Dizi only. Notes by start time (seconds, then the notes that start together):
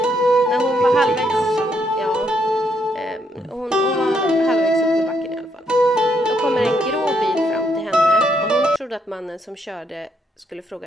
0.04 B5
0.46 A5
0.61 B5
1.03 A5
1.17 A5
1.24 B5
1.30 A5
1.58 G5
1.73 A5
2.15 B5
2.28 A5
3.71 G5
4.28 E5
5.68 B5
5.96 A5
6.23 A5
6.36 B5
6.64 G5
6.78 G5
7.06 A5
7.35 E5
7.92 E6
8.22 D6
8.49 D6
8.64 E6